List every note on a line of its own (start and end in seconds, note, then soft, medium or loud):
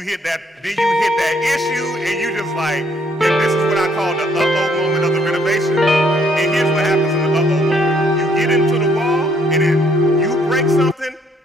0.11 10.92 D#3 medium
0.18 10.92 F4 medium
0.52 10.92 G4 medium
0.78 2.53 A#4 medium
3.21 4.95 A4 medium
3.25 4.39 C5 soft
3.30 5.00 D5 soft
4.41 5.82 C5 medium
5.77 7.52 A#4 soft
5.82 7.54 D5 soft
5.87 7.57 D#5 soft
7.72 9.45 G4 soft